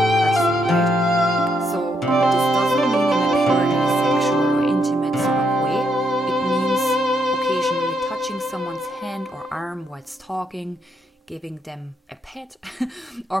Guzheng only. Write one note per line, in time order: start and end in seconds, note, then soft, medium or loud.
0.00 1.38 A2 soft
0.69 2.74 F3 medium
2.02 3.45 C3 medium
3.46 5.12 C3 soft
3.70 5.18 G3 soft
3.90 5.22 C4 soft
4.11 5.98 D4 soft
4.32 6.22 G4 soft
5.13 11.76 C3 soft
5.19 11.25 G3 soft
5.23 10.33 C4 soft